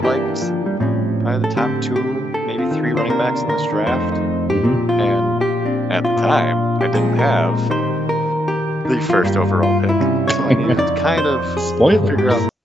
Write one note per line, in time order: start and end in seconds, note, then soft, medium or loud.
0.02 0.41 E3 medium
0.02 0.78 A#3 soft
0.02 0.27 D4 soft
0.02 1.43 G4 medium
0.28 0.78 D4 soft
0.42 0.66 F3 medium
0.66 0.79 G3 medium
0.80 1.54 A2 medium
0.80 1.57 F3 soft
0.80 1.58 C4 soft
0.80 1.56 C#4 soft
1.44 1.52 A4 medium
1.56 2.93 D3 medium
1.56 2.71 A3 soft
1.56 2.58 C4 soft
1.56 1.95 G4 medium
1.96 2.58 G4 medium
2.34 2.96 A4 medium
2.58 3.09 C4 soft
2.58 3.10 F4 soft
2.71 2.95 D#3 medium
2.94 3.08 D3 medium
2.94 3.05 C5 medium
3.08 3.47 C3 medium
3.08 3.71 D#3 soft
3.08 3.84 A#3 soft
3.08 3.34 D4 soft
3.08 3.48 A#4 medium
3.35 3.85 D4 soft
3.48 3.72 D3 medium
3.48 3.86 A#4 medium
3.72 3.86 D#3 medium
3.86 4.63 F2 medium
3.86 4.61 A3 soft
3.86 4.64 C4 soft
3.86 4.11 D#4 soft
3.86 4.63 C5 medium
4.12 4.49 D#4 soft
4.50 5.26 G4 medium
4.63 6.15 A#2 medium
4.63 6.84 F3 soft
4.63 5.65 C4 soft
4.89 5.40 F4 medium
5.41 6.03 G4 medium
5.65 6.20 C4 soft
5.65 6.15 D4 soft
6.05 6.80 F4 medium
6.17 6.92 A#2 medium
6.17 6.92 D4 soft
6.81 6.95 G4 medium
6.93 7.69 A#2 medium
6.93 7.68 F3 soft
6.93 7.70 G#3 soft
6.93 7.71 C4 soft
6.93 7.18 G#4 medium
7.19 7.70 A#4 medium
7.70 8.84 D#3 medium
7.70 9.21 D#4 soft
7.70 8.48 G4 soft
7.70 8.08 C5 medium
8.09 8.85 A#4 medium
8.48 9.23 G4 medium
8.85 9.08 D#3 medium
9.09 9.23 F3 medium
9.09 9.18 F4 medium
9.23 9.98 G2 medium
9.23 10.00 G3 soft
9.23 9.99 A#3 medium
9.23 9.62 G4 loud
9.63 9.77 F4 medium
9.89 10.63 E4 medium
10.00 10.74 C3 medium
10.00 10.62 G3 soft
10.00 10.75 C#4 medium
10.28 10.78 C#5 loud
10.38 10.62 C#3 medium
10.64 10.77 E3 medium
10.77 11.90 F2 medium
10.77 12.28 C4 medium
10.77 12.28 D#4 soft
10.77 11.15 D5 loud
11.18 11.92 C5 loud
11.57 12.17 G#4 medium
11.91 12.15 G2 medium
12.15 12.29 G#2 medium
12.15 12.30 G4 medium
12.30 12.49 A#2 medium
12.30 12.49 A#3 medium
12.30 12.49 E4 soft
12.30 12.49 A#4 medium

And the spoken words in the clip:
liked probably the top two, maybe three running backs in this draft. Mm-hmm. And at the time, I didn't have the first overall pick, so I needed to kind of Spoilers. figure out